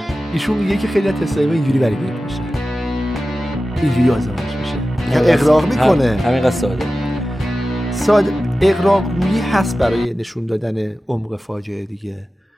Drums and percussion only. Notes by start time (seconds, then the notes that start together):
0.09 cajon bass
0.70 cajon slap
1.31 cajon bass
2.54 cajon bass
3.16 cajon slap
3.76 cajon bass
4.38 cajon slap
4.98 cajon bass
5.59 cajon slap
6.19 cajon bass
6.81 cajon slap
7.18 cajon slap
7.40 cajon bass
8.01 cajon slap
8.61 cajon bass
9.22 cajon slap
9.82 cajon bass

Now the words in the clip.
ایشون میگه که خیلی از تستای ما اینجوری ولیدیت میشه. اینجوری آزمایش میشه. یکم اقراق می‌کنه. همینقدر ساده. ساده. اقراق گویی هست برای نشون دادن عمق فاجعه دیگه.